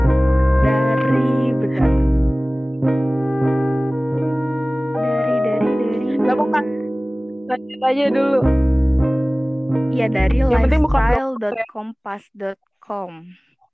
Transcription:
Already playing: C3 G3 A#3 C4 D4 D#4 A#4
0.04 C2 C3 C4 D#4 C5
0.10 A#4
0.62 C3 C4
0.66 D#4 A#4
1.09 C3 C4
1.13 D#4 G4
1.79 A#1 C3 C4 D#4
1.85 A#4
2.82 C3 C4 D#4
2.87 G4 A#4
3.42 C3 C4 D#4
3.47 A#4
3.92 A#4
4.12 C3 C4
4.16 D4 A#4
4.22 D#4
4.95 A#4 D#5 G5
5.18 F5
5.30 G4 D#5
5.53 D4 A#4
5.61 G#3 D#4
5.65 F#4 B4
6.19 G#3 D#4 F#4
6.25 B4
8.05 G#3 D#4 F#4
8.11 B4
8.42 C2 C3 C4 D#4
8.48 A#4
8.98 C3 C4 D#4
9.04 C5
9.69 C3 C4 D#4
9.75 A#4
10.19 A#1
10.54 C2
10.88 G1

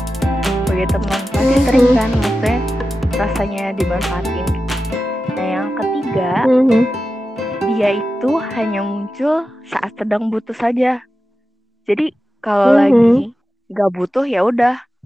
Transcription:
Already playing: A1 A3 E4 A4 C5 A5
0.07 closed hi-hat
0.15 closed hi-hat
0.19 A1 A3 C4, kick, closed hi-hat
0.25 E4
0.31 A3 C4
0.37 E4
0.44 G3, clap, closed hi-hat
0.64 A1 A3 C4, kick, closed hi-hat
0.70 E4
0.89 A1, kick, closed hi-hat
1.12 A3, clap, closed hi-hat
1.19 closed hi-hat
1.27 closed hi-hat
1.31 A1 A3 C4 C5, kick, closed hi-hat, crash, downlifter
1.37 E4
1.57 A1, kick, closed hi-hat, open hi-hat
1.66 A3 C4, closed hi-hat
1.71 E4
1.79 C5, closed hi-hat
1.98 A3 C4, closed hi-hat
2.04 D4
2.13 A2, kick
2.24 G4, clap, closed hi-hat
2.43 A1 A3 C4 A4, kick, closed hi-hat
2.49 E4
2.68 closed hi-hat
2.80 cross-stick
2.91 closed hi-hat
3.03 A1, kick
3.11 A3 C4 C5, closed hi-hat
3.16 E4
3.35 A4, closed hi-hat
3.58 closed hi-hat
3.77 A1 A3 C4 C5, kick, closed hi-hat
3.83 E4
3.90 A3 C4
3.95 G4
4.02 G4, clap, closed hi-hat
4.22 E2 A3 C4 A4, closed hi-hat
4.28 E4
4.37 A1
4.47 A1, kick, closed hi-hat
4.70 A4, clap, closed hi-hat
4.77 closed hi-hat
4.85 closed hi-hat
4.90 A3 C4 C5
4.95 E4
5.24 A3 C4
5.29 D4
5.37 C5
5.57 A3 C4
5.62 E4
5.82 G4
6.01 A3 C4 A4
6.07 E4
6.69 A3 C4 C5
6.74 E4
6.94 A4
7.36 A3 C4 C5
7.41 E4
7.48 A3 C4
7.53 E4
7.61 G4
7.81 A3 C4 A4
7.86 E4
8.28 A4
8.39 A3
8.50 C4 A4
8.62 E4

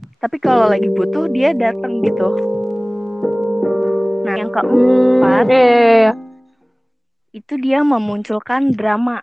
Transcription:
0.44 G3 G4 A#4 D5
2.03 G#3 G#4 A#4 C5
3.23 G#3 G#4 A#4 C5
3.62 G3 G4 A#4 D5
4.62 G3 G4 A#4 C5
5.22 F3 C4 D#4 G#4
6.60 F3 C4 D#4 A#4

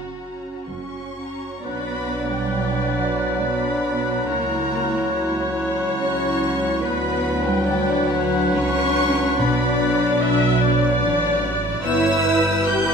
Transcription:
Already playing: F#1 F#2 C#4 F#4 A#5
0.17 C#4 F#4 A#5
0.68 F#1 F#2 C#4 C#6
1.18 C#4 F#4 A#5
1.64 B1 F#3 B3 D4 F#4 B4 D5 B5 F#6
2.30 G3 G5
2.53 E4 B4
2.97 F#3 F#5
3.42 F#3 B3 D4 D5 B5
3.86 D4
4.28 C#2 F#3 A#3 E4 F#4 A#4 C#5 A#5
4.70 F#4
5.12 E4 C#5
5.55 E4
5.97 F#3 C#4 E4 F#4 C#6
6.81 D2 F#3 B3 D4 F#4 B4 B5 F#6
7.44 G3 G5
7.65 D4 E4 A4 D5
8.10 F#3 B4 C#5 F#5
8.55 C#2 C#4 B4 C#5 C#6
9.38 B1 B2 F#3 B3 D4 D5 B5
10.22 E5
10.62 D5
11.01 A1 D4 D5
11.42 E4
11.83 G1 E3 B3 E4 B4 C#5 E6 G6
12.24 B4
12.66 G4 B4 G6

